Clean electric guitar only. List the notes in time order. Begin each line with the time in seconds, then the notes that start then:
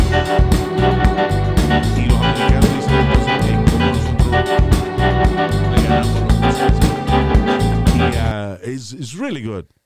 0.01 muted clean electric guitar stroke
0.12 G3 D4 F#4
0.25 G3 D4 F#4
0.39 muted clean electric guitar stroke
0.52 muted clean electric guitar stroke
0.65 muted clean electric guitar stroke
0.78 G3 D4 F#4
0.91 D4 F#4
1.04 muted clean electric guitar stroke
1.17 G3 D4 F#4
1.31 muted clean electric guitar stroke
1.44 muted clean electric guitar stroke
1.58 muted clean electric guitar stroke
1.70 G3 D4 F#4
1.83 muted clean electric guitar stroke
1.97 muted clean electric guitar stroke
2.10 muted clean electric guitar stroke
2.23 C#4 G4 B4
2.35 C#4 G4 B4
2.49 muted clean electric guitar stroke
2.62 muted clean electric guitar stroke
2.75 muted clean electric guitar stroke
2.88 C#4 G4 B4
3.01 C#4 G4 B4
3.14 muted clean electric guitar stroke
3.27 C#4 G4 B4
3.41 muted clean electric guitar stroke
3.54 muted clean electric guitar stroke
3.67 muted clean electric guitar stroke
3.80 C#4 G4 B4
3.93 muted clean electric guitar stroke
4.06 muted clean electric guitar stroke
4.19 muted clean electric guitar stroke
4.32 G3 D4 F#4
4.45 G3 D4 F#4
4.59 muted clean electric guitar stroke
4.71 muted clean electric guitar stroke
4.85 muted clean electric guitar stroke
4.98 G3 D4 F#4
5.11 G3 D4 F#4
5.24 muted clean electric guitar stroke
5.37 G3 D4 F#4
5.51 muted clean electric guitar stroke
5.64 muted clean electric guitar stroke
5.77 muted clean electric guitar stroke
5.90 G3 D4 F#4
6.03 muted clean electric guitar stroke
6.16 muted clean electric guitar stroke
6.29 muted clean electric guitar stroke
6.42 B3 C#4 G4
6.55 B3 C#4 G4
6.81 muted clean electric guitar stroke
6.95 muted clean electric guitar stroke
7.07 B3 C#4 G4
7.20 B3 C#4 G4
7.33 muted clean electric guitar stroke
7.46 B3 C#4 G4
7.60 muted clean electric guitar stroke
7.72 muted clean electric guitar stroke
7.86 muted clean electric guitar stroke
7.99 B3 C#4 G4
8.12 muted clean electric guitar stroke
8.25 muted clean electric guitar stroke